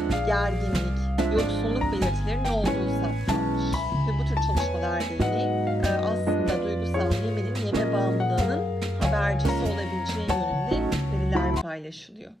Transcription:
0.09 0.72 A#1 medium
0.09 1.35 D5 medium
0.09 1.22 F5 medium
0.09 brush sweep soft
0.09 snare soft
0.13 1.35 G#4 medium
0.73 1.35 C2 medium
0.73 snare medium
0.73 hi-hat pedal soft
1.18 1.97 F3 medium
1.18 1.97 G#3 medium
1.18 1.98 C4 medium
1.18 1.98 D4 medium
1.18 1.37 E5 medium
1.18 snare soft
1.37 1.99 G#1 medium
1.37 2.62 F4 medium
1.37 2.62 G#4 medium
1.37 1.83 D5 medium
1.37 brush sweep soft
1.37 snare soft
1.81 2.00 A#5 medium
1.81 kick medium
2.01 2.63 G1 medium
2.01 2.43 G#5 medium
2.01 snare medium
2.01 hi-hat pedal medium
2.45 2.50 G5 medium
2.45 snare soft
2.64 3.26 A1 medium
2.64 3.05 E3 medium
2.64 3.05 G#3 soft
2.64 3.05 B3 soft
2.64 3.05 C#4 medium
2.64 3.31 G#5 medium
2.64 brush sweep soft
2.64 snare soft
2.68 3.90 B4 medium
2.68 3.90 C#5 medium
3.27 3.90 B1 medium
3.27 3.69 E3 medium
3.27 3.69 G#3 medium
3.27 3.69 B3 medium
3.27 3.69 C#4 medium
3.27 3.74 A5 medium
3.27 snare medium
3.27 hi-hat pedal medium
3.73 4.97 E5 medium
3.73 4.56 G#5 medium
3.73 4.33 B5 loud
3.73 kick medium
3.73 ride medium
3.92 4.54 C#2 medium
3.92 brush sweep soft
4.37 4.57 A5 medium
4.55 5.17 E2 medium
4.55 5.16 G#5 medium
4.55 snare medium
4.55 hi-hat pedal medium
4.59 5.17 B4 medium
4.59 5.17 C#5 medium
5.00 snare soft
5.19 5.81 G#2 medium
5.19 6.18 F#3 medium
5.19 6.18 G#3 medium
5.19 6.18 B3 medium
5.19 6.19 D#4 medium
5.19 5.66 F#5 medium
5.19 brush sweep soft
5.19 snare soft
5.24 6.45 B4 medium
5.24 5.83 D#5 medium
5.67 5.72 F5 medium
5.82 6.44 F#2 medium
5.82 6.27 D#5 medium
5.82 snare medium
5.82 hi-hat pedal medium
6.26 6.44 F3 medium
6.26 6.45 G#3 medium
6.26 6.45 B3 medium
6.26 6.45 D4 medium
6.26 6.48 D#5 medium
6.46 7.08 F2 medium
6.46 6.89 D5 medium
6.46 brush sweep soft
6.46 snare soft
6.51 6.95 F4 medium
6.51 7.72 B4 medium
6.94 7.73 F4 medium
6.94 7.72 G#4 soft
6.94 7.52 C#5 medium
7.10 7.72 G#2 medium
7.10 snare medium
7.10 hi-hat pedal soft
7.55 snare soft
7.72 8.36 A#2 medium
7.72 8.13 F3 medium
7.72 8.13 G#3 soft
7.72 8.13 A#3 medium
7.72 8.13 C#4 medium
7.72 brush sweep soft
7.72 snare soft
7.77 8.39 G#4 medium
7.77 8.39 A#4 medium
7.77 8.16 D#5 medium
8.20 8.39 F#5 medium
8.37 8.99 F#2 medium
8.37 9.62 G#4 soft
8.37 9.62 A#4 medium
8.37 9.03 F5 medium
8.37 snare medium
8.37 hi-hat pedal medium
8.81 snare soft
9.01 9.63 C#2 medium
9.01 9.47 C#5 medium
9.01 9.47 F5 medium
9.01 9.48 G#5 medium
9.01 brush sweep soft
9.01 snare soft
9.45 9.63 F3 medium
9.45 9.62 G#3 medium
9.45 9.63 A#3 medium
9.45 9.63 C#4 medium
9.45 10.26 C#5 medium
9.45 kick medium
9.45 ride medium
9.49 10.26 F5 medium
9.49 10.26 A#5 loud
9.64 10.26 F2 medium
9.64 hi-hat pedal soft
10.08 snare soft
10.28 10.51 D#2 medium
10.28 11.52 C#5 medium
10.28 11.52 F#5 medium
10.28 11.40 A5 medium
10.28 brush sweep soft
10.28 snare soft
10.50 10.70 C#2 medium
10.71 10.91 A1 medium
10.71 10.89 F#3 medium
10.71 10.89 A3 medium
10.71 10.89 C#4 medium
10.71 10.90 D#4 medium
10.91 11.53 C#2 medium
10.91 snare medium
10.91 hi-hat pedal medium
11.35 11.53 F#3 medium
11.35 11.53 A3 medium
11.35 11.53 C4 medium
11.35 11.53 E4 medium
11.35 11.54 B5 medium
11.54 11.62 D2 medium
11.54 11.62 E5 medium
11.54 11.62 F#5 medium
11.54 11.62 C6 medium
11.54 brush sweep soft
11.54 snare soft

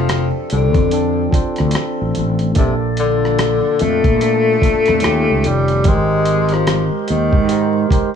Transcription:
0.00 0.31 F1 medium
0.00 0.27 F3 medium
0.00 0.89 F3 medium
0.00 2.52 F3 medium
0.00 0.91 C4 medium
0.00 2.52 C4 medium
0.00 0.93 D4 medium
0.00 2.52 D4 medium
0.00 2.58 G4 medium
0.00 0.94 A4 medium
0.00 4.98 A4 medium
0.09 cross-stick loud
0.09 closed hi-hat medium
0.50 0.75 C2 medium
0.50 1.30 D3 medium
0.50 closed hi-hat medium
0.74 1.27 F2 medium
0.74 kick medium
0.74 closed hi-hat soft
0.89 1.26 F3 medium
0.89 1.27 C4 medium
0.89 1.28 D4 medium
0.89 closed hi-hat medium
0.94 1.29 A4 medium
1.31 2.39 F3 medium
1.31 2.40 C4 medium
1.31 2.41 D4 medium
1.31 muted fretless electric bass stroke soft
1.31 kick medium
1.31 closed hi-hat medium
1.35 2.42 C5 medium
1.56 1.73 D2 medium
1.56 cross-stick soft
1.56 closed hi-hat soft
1.71 closed hi-hat medium
1.75 cross-stick loud
2.01 2.15 A1 medium
2.15 2.53 A1 medium
2.15 closed hi-hat medium
2.39 closed hi-hat soft
2.54 3.60 A#1 medium
2.54 3.96 A#2 medium
2.54 5.00 A#2 medium
2.54 2.74 C3 medium
2.54 3.97 A#3 medium
2.54 3.97 D4 medium
2.54 5.82 F4 medium
2.54 5.00 D5 medium
2.54 kick loud
2.54 closed hi-hat medium
2.58 3.98 A4 medium
2.97 3.83 D3 medium
2.97 closed hi-hat medium
3.25 cross-stick soft
3.39 cross-stick loud
3.39 closed hi-hat medium
3.79 4.03 F2 medium
3.79 5.48 A3 loud
3.79 closed hi-hat medium
4.04 4.56 A#2 medium
4.04 kick medium
4.04 closed hi-hat soft
4.19 4.56 A#2 medium
4.19 4.56 F3 medium
4.19 4.57 D4 medium
4.19 closed hi-hat medium
4.23 4.58 A4 medium
4.61 5.02 A#2 medium
4.61 5.03 A3 medium
4.61 5.04 D4 medium
4.61 muted fretless electric bass stroke soft
4.61 kick medium
4.61 closed hi-hat medium
4.65 5.05 A4 medium
4.86 5.02 F2 medium
4.86 cross-stick soft
4.86 closed hi-hat soft
5.00 5.73 D#3 medium
5.00 5.84 D#3 medium
5.00 5.74 C#4 medium
5.00 5.84 C#4 medium
5.00 5.75 F4 medium
5.00 5.84 G4 medium
5.00 closed hi-hat medium
5.04 5.26 D#2 medium
5.04 5.76 G4 medium
5.04 cross-stick loud
5.30 5.43 C#2 medium
5.44 5.82 F1 medium
5.44 5.89 G3 medium
5.44 closed hi-hat medium
5.68 closed hi-hat soft
5.84 6.89 G#1 medium
5.84 7.25 G#3 medium
5.84 8.15 G#3 medium
5.84 6.55 G#3 loud
5.84 7.26 G4 medium
5.84 8.15 G4 medium
5.84 8.15 A#4 medium
5.84 7.27 A#4 medium
5.84 8.15 C5 medium
5.84 kick loud
5.84 closed hi-hat medium
5.88 7.27 C5 medium
6.25 closed hi-hat medium
6.49 closed hi-hat soft
6.53 6.85 F3 medium
6.53 cross-stick soft
6.67 cross-stick loud
6.67 closed hi-hat medium
7.08 7.32 D#2 medium
7.08 7.87 D#3 medium
7.08 closed hi-hat medium
7.33 7.85 G#2 medium
7.33 kick medium
7.48 7.85 G#3 medium
7.48 7.85 G4 medium
7.48 7.86 A#4 medium
7.48 closed hi-hat medium
7.53 7.87 C5 medium
7.89 8.15 G#3 medium
7.89 8.15 G4 medium
7.89 8.15 A#4 medium
7.89 muted fretless electric bass stroke soft
7.89 kick medium
7.89 closed hi-hat medium
7.94 8.15 C5 medium

